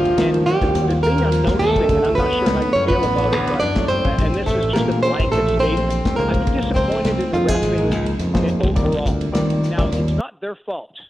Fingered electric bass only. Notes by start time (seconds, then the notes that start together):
Already playing: D2
0.17 D#3
0.62 D2
0.74 D#2
1.60 D#2
1.89 D2
2.04 D2
2.47 C#2
2.75 F#2
3.04 A1
3.33 D2
3.61 F#2
4.05 A1
4.18 A#1
4.48 A1
4.76 A#2
5.20 A1
5.32 A#1
6.18 C#2
6.62 C#2
7.05 C2
7.33 F2
7.62 G#1
7.91 C#2
8.19 F2
8.64 C#2
8.77 D#2
9.06 D2
9.34 D#3
9.79 D2
9.92 D#2